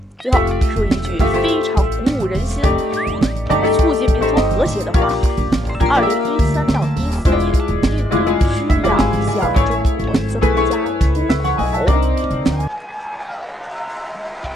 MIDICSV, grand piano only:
0, 0, Header, 1, 2, 480
1, 0, Start_track
1, 0, Key_signature, -1, "major"
1, 0, Tempo, 577478
1, 273, Time_signature, 4, 2, 24, 8
1, 10536, End_track
2, 0, Start_track
2, 0, Title_t, "Grand piano"
2, 0, Program_c, 0, 0
2, 270, Note_on_c, 0, 57, 79
2, 279, Note_on_c, 0, 65, 75
2, 279, Note_on_c, 0, 67, 67
2, 283, Note_on_c, 0, 76, 83
2, 433, Control_c, 0, 64, 127
2, 871, Note_off_c, 0, 57, 0
2, 875, Note_off_c, 0, 65, 0
2, 875, Note_off_c, 0, 67, 0
2, 877, Note_off_c, 0, 76, 0
2, 996, Note_on_c, 0, 57, 82
2, 998, Note_on_c, 0, 65, 74
2, 1001, Note_on_c, 0, 67, 77
2, 1002, Note_on_c, 0, 76, 88
2, 1092, Note_off_c, 0, 57, 0
2, 1095, Note_off_c, 0, 65, 0
2, 1097, Note_off_c, 0, 67, 0
2, 1097, Note_off_c, 0, 76, 0
2, 1104, Note_on_c, 0, 57, 84
2, 1110, Note_on_c, 0, 65, 73
2, 1110, Note_on_c, 0, 67, 67
2, 1118, Note_on_c, 0, 72, 84
2, 1907, Note_off_c, 0, 57, 0
2, 1911, Note_off_c, 0, 65, 0
2, 1911, Note_off_c, 0, 67, 0
2, 1914, Note_off_c, 0, 72, 0
2, 2182, Note_on_c, 0, 57, 81
2, 2186, Note_on_c, 0, 63, 70
2, 2188, Note_on_c, 0, 67, 72
2, 2193, Note_on_c, 0, 74, 87
2, 2203, Control_c, 0, 64, 0
2, 2330, Control_c, 0, 64, 127
2, 2786, Note_off_c, 0, 57, 0
2, 2788, Note_off_c, 0, 63, 0
2, 2789, Note_off_c, 0, 67, 0
2, 2792, Note_off_c, 0, 74, 0
2, 2902, Note_on_c, 0, 57, 80
2, 2905, Note_on_c, 0, 63, 78
2, 2907, Note_on_c, 0, 81, 66
2, 2908, Note_on_c, 0, 67, 69
2, 2910, Note_on_c, 0, 74, 95
2, 3002, Note_off_c, 0, 63, 0
2, 3004, Note_off_c, 0, 57, 0
2, 3007, Note_off_c, 0, 67, 0
2, 3010, Note_off_c, 0, 74, 0
2, 3014, Note_on_c, 0, 63, 73
2, 3016, Note_on_c, 0, 57, 85
2, 3020, Note_on_c, 0, 67, 75
2, 3026, Note_on_c, 0, 69, 92
2, 3132, Note_off_c, 0, 81, 0
2, 3150, Note_on_c, 0, 79, 69
2, 3422, Note_off_c, 0, 63, 0
2, 3423, Note_off_c, 0, 57, 0
2, 3425, Note_off_c, 0, 67, 0
2, 3429, Note_off_c, 0, 69, 0
2, 3495, Note_on_c, 0, 57, 79
2, 3504, Note_on_c, 0, 63, 75
2, 3504, Note_on_c, 0, 67, 70
2, 3506, Note_on_c, 0, 72, 82
2, 3597, Note_off_c, 0, 79, 0
2, 3626, Note_on_c, 0, 75, 75
2, 4003, Note_off_c, 0, 57, 0
2, 4007, Note_off_c, 0, 63, 0
2, 4007, Note_off_c, 0, 67, 0
2, 4008, Note_off_c, 0, 72, 0
2, 4075, Note_off_c, 0, 75, 0
2, 4105, Note_on_c, 0, 58, 81
2, 4105, Note_on_c, 0, 65, 80
2, 4112, Note_on_c, 0, 67, 80
2, 4113, Note_on_c, 0, 73, 69
2, 4120, Control_c, 0, 64, 0
2, 4166, Note_off_c, 0, 73, 0
2, 4169, Note_on_c, 0, 74, 88
2, 4270, Control_c, 0, 64, 127
2, 4708, Note_off_c, 0, 58, 0
2, 4708, Note_off_c, 0, 65, 0
2, 4711, Note_off_c, 0, 67, 0
2, 4740, Note_off_c, 0, 74, 0
2, 4819, Note_on_c, 0, 58, 79
2, 4823, Note_on_c, 0, 65, 76
2, 4826, Note_on_c, 0, 67, 69
2, 4832, Note_on_c, 0, 70, 89
2, 4925, Note_off_c, 0, 58, 0
2, 4927, Note_off_c, 0, 65, 0
2, 4929, Note_off_c, 0, 67, 0
2, 4932, Note_off_c, 0, 70, 0
2, 4944, Note_on_c, 0, 58, 85
2, 4948, Note_on_c, 0, 65, 81
2, 4950, Note_on_c, 0, 67, 71
2, 4957, Note_on_c, 0, 74, 76
2, 5008, Note_off_c, 0, 74, 0
2, 5008, Note_on_c, 0, 76, 87
2, 5747, Note_off_c, 0, 58, 0
2, 5749, Note_off_c, 0, 65, 0
2, 5750, Note_off_c, 0, 67, 0
2, 5779, Note_off_c, 0, 76, 0
2, 6028, Note_on_c, 0, 56, 82
2, 6029, Note_on_c, 0, 64, 69
2, 6035, Note_on_c, 0, 65, 77
2, 6036, Note_on_c, 0, 72, 72
2, 6043, Control_c, 0, 64, 0
2, 6087, Note_on_c, 0, 74, 83
2, 6088, Note_off_c, 0, 72, 0
2, 6193, Control_c, 0, 64, 127
2, 6629, Note_off_c, 0, 56, 0
2, 6630, Note_off_c, 0, 64, 0
2, 6633, Note_off_c, 0, 65, 0
2, 6659, Note_off_c, 0, 74, 0
2, 6738, Note_on_c, 0, 56, 80
2, 6742, Note_on_c, 0, 64, 69
2, 6746, Note_on_c, 0, 65, 66
2, 6746, Note_on_c, 0, 74, 82
2, 6845, Note_off_c, 0, 56, 0
2, 6847, Note_off_c, 0, 64, 0
2, 6849, Note_off_c, 0, 65, 0
2, 6849, Note_off_c, 0, 74, 0
2, 6868, Note_on_c, 0, 64, 67
2, 6869, Note_on_c, 0, 56, 83
2, 6870, Note_on_c, 0, 65, 72
2, 6874, Note_on_c, 0, 68, 86
2, 7227, Note_on_c, 0, 76, 60
2, 7270, Note_off_c, 0, 64, 0
2, 7271, Note_off_c, 0, 56, 0
2, 7271, Note_off_c, 0, 65, 0
2, 7273, Note_off_c, 0, 68, 0
2, 7342, Note_on_c, 0, 55, 62
2, 7343, Note_on_c, 0, 64, 67
2, 7345, Note_on_c, 0, 65, 71
2, 7348, Note_on_c, 0, 74, 90
2, 7390, Note_on_c, 0, 56, 80
2, 7401, Note_off_c, 0, 55, 0
2, 7452, Note_off_c, 0, 76, 0
2, 7465, Note_on_c, 0, 80, 68
2, 7467, Note_on_c, 0, 83, 63
2, 7470, Note_off_c, 0, 74, 0
2, 7473, Note_on_c, 0, 77, 57
2, 7692, Note_off_c, 0, 80, 0
2, 7697, Note_off_c, 0, 83, 0
2, 7701, Note_off_c, 0, 77, 0
2, 7705, Note_on_c, 0, 80, 63
2, 7710, Note_on_c, 0, 74, 55
2, 7822, Note_off_c, 0, 80, 0
2, 7824, Note_on_c, 0, 77, 58
2, 7825, Note_off_c, 0, 74, 0
2, 7830, Note_on_c, 0, 71, 49
2, 7848, Note_off_c, 0, 64, 0
2, 7849, Note_off_c, 0, 65, 0
2, 7871, Note_off_c, 0, 56, 0
2, 7940, Note_on_c, 0, 57, 77
2, 7940, Note_on_c, 0, 64, 73
2, 7943, Note_on_c, 0, 68, 71
2, 7947, Note_on_c, 0, 73, 80
2, 7963, Control_c, 0, 64, 0
2, 8056, Note_off_c, 0, 77, 0
2, 8059, Note_off_c, 0, 71, 0
2, 8128, Control_c, 0, 64, 127
2, 8546, Note_off_c, 0, 57, 0
2, 8547, Note_off_c, 0, 64, 0
2, 8548, Note_off_c, 0, 68, 0
2, 8550, Note_off_c, 0, 73, 0
2, 8655, Note_on_c, 0, 57, 83
2, 8659, Note_on_c, 0, 64, 71
2, 8660, Note_on_c, 0, 68, 73
2, 8663, Note_on_c, 0, 71, 87
2, 8764, Note_off_c, 0, 57, 0
2, 8766, Note_off_c, 0, 64, 0
2, 8767, Note_off_c, 0, 68, 0
2, 8768, Note_off_c, 0, 71, 0
2, 8778, Note_on_c, 0, 57, 77
2, 8783, Note_on_c, 0, 64, 76
2, 8786, Note_on_c, 0, 68, 70
2, 8787, Note_on_c, 0, 73, 91
2, 9151, Note_off_c, 0, 73, 0
2, 9385, Note_on_c, 0, 76, 59
2, 9386, Note_on_c, 0, 71, 55
2, 9504, Note_off_c, 0, 71, 0
2, 9504, Note_off_c, 0, 76, 0
2, 9510, Note_on_c, 0, 78, 69
2, 9516, Note_on_c, 0, 73, 64
2, 9586, Note_off_c, 0, 57, 0
2, 9589, Note_off_c, 0, 64, 0
2, 9590, Note_off_c, 0, 68, 0
2, 9621, Note_on_c, 0, 80, 65
2, 9626, Note_off_c, 0, 78, 0
2, 9626, Note_on_c, 0, 75, 53
2, 9629, Note_off_c, 0, 73, 0
2, 9742, Note_off_c, 0, 80, 0
2, 9744, Note_off_c, 0, 75, 0
2, 9748, Note_on_c, 0, 81, 59
2, 9757, Note_on_c, 0, 76, 50
2, 9862, Note_on_c, 0, 60, 83
2, 9868, Note_on_c, 0, 62, 57
2, 9868, Note_on_c, 0, 70, 72
2, 9869, Note_on_c, 0, 74, 88
2, 9884, Control_c, 0, 64, 0
2, 9920, Note_on_c, 0, 63, 72
2, 9925, Note_off_c, 0, 62, 0
2, 9980, Note_off_c, 0, 81, 0
2, 9984, Note_off_c, 0, 76, 0
2, 10024, Control_c, 0, 64, 127
2, 10469, Note_off_c, 0, 60, 0
2, 10472, Note_off_c, 0, 70, 0
2, 10473, Note_off_c, 0, 74, 0
2, 10498, Note_off_c, 0, 63, 0
2, 10536, End_track
0, 0, End_of_file